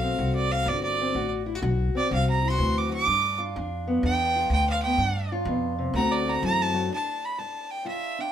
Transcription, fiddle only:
Already playing: F5
0.35 D5
0.51 F5
0.68 D5
0.83 D5
1.97 D5
2.14 F5
2.30 A#5
2.48 C6
2.78 D6
2.93 D6
4.05 G5
4.53 G5
4.69 F5
4.82 G5
5.95 A#5
6.11 D5
6.29 A#5
6.44 A#5
6.61 A5
6.94 A5
7.24 B5
7.39 A5
7.70 G5
7.88 E5
8.20 G5

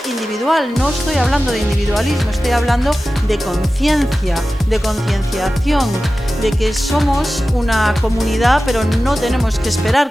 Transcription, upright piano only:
0.18 D#3 C#4 D#4 F4 G4 A#4
0.76 F3 C4 D#4 F4 G#4 C5
1.14 F3 C4 D#4 F4 G#4 C5
1.48 F3 C4 D#4 F4 G#4 D#5
1.61 F3 C4 D#4 F4 G#4 C5
1.86 F3 C4 D#4 F4 G#4 C5
2.10 F3 C4 D#4 F4 G#4 C5
2.44 C#3 C#4 D#4 F4 G#4 C5
3.06 C#3 C#4 D#4 F4 G#4 C#5
3.40 C#3 C#4 D#4 F4 G#4 C5
3.54 C#3 C#4 D#4 F4 G#4 C5
4.02 C#3 C#4 D#4 F4 G#4 C#5
4.36 A#2 C#4 D#4 F4 G#4 A#4
4.98 A#2 A#3 C#4 F4 G#4 A#4
5.32 A#2 A#3 C#4 F4 G#4 C5
5.46 A#2 A#3 C#4 F4 G#4 A#4
5.70 A#2 A#3 C#4 F4 G#4 A#4
5.94 A#2 A#3 C#4 F4 G#4 A#4
6.28 D#3 C#4 D#4 F4 G4 C5
6.90 D#3 C#4 D#4 F4 G4 C#5
7.24 D#3 C#4 D#4 F4 G4 C5
7.38 D#3 C#4 D#4 F4 G4 C5
7.86 D#3 C#4 D#4 F4 G4 C#5
8.20 C#4 D#4 F4 G4 A#4
8.82 F3 C4 D#4 F4 G#4 C5
9.16 F3 C4 D#4 F4 G#4 D#5
9.30 F3 C4 D#4 F4 G#4 C5
9.54 F3 C4 D#4 F4 G#4 C5
9.78 F3 C4 D#4 F4 G#4 C5

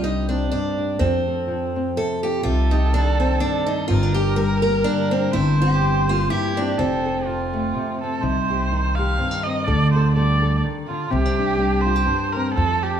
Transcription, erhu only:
2.43 A4
3.88 A#4
5.32 C5
6.30 G4
6.78 A4
7.27 F4
8.01 A4
8.22 C5
8.95 F5
9.44 D#5
9.65 D5
9.92 C5
10.14 D5
10.88 F4
11.11 G4
11.81 C5
12.32 A#4
12.54 A4
12.83 G4

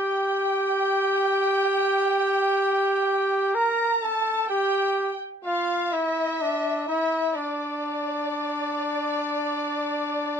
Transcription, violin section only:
Already playing: G5
3.55 A#5
4.03 A5
4.49 G5
5.46 F5
5.93 E5
6.88 E5
7.35 D5

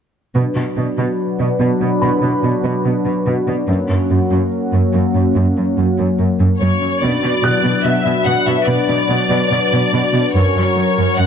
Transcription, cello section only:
0.35 B2
0.56 B2
0.77 B2
0.98 B2
1.40 B2
1.60 B2
1.81 B2
2.02 B2
2.22 B2
2.43 B2
2.64 B2
2.84 B2
3.06 B2
3.26 B2
3.47 B2
3.68 F#2
3.89 F#2
4.10 F#2
4.31 F#2
4.73 F#2
4.94 F#2
5.15 F#2
5.36 F#2
5.57 F#2
5.78 F#2
5.99 F#2
6.19 F#2
6.40 F#2
6.61 F#2
6.81 F#2
7.02 B2
7.23 B2
7.43 B2
7.64 B2
7.84 B2
8.05 B2
8.26 B2
8.47 B2
8.67 B2
8.88 B2
9.09 B2
9.30 B2
9.51 B2
9.72 B2
9.92 B2
10.13 B2
10.35 F#2
10.55 F#2
10.76 F#2
10.97 F#2
11.18 F#2

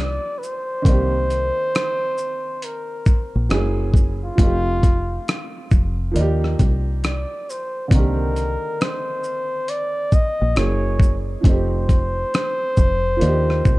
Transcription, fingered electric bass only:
Already playing: C2
0.85 C2
3.35 A#1
3.51 F#1
4.39 F1
5.72 F1
6.16 D#2
6.60 C2
7.92 C2
10.41 A#1
10.57 F#1
11.45 F1
12.78 F1
13.22 D#2
13.66 C2

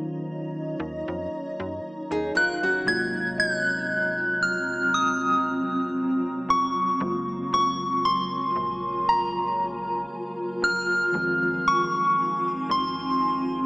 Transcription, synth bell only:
2.37 F#6
2.88 G#6
3.40 F#6
4.43 F6
4.94 D#6
6.50 C#6
7.54 C#6
8.05 C6
9.09 A#5
10.64 F6
11.68 C#6
12.71 C6

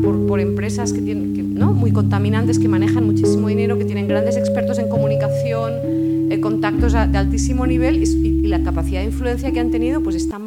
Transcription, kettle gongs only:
Already playing: G#2
0.04 G#4
0.83 D4
1.61 G#2
2.42 D4
3.24 G#4
4.09 D4
4.96 C#3
5.83 D4
6.74 C#4
6.78 C#2
7.64 D4
9.48 D4

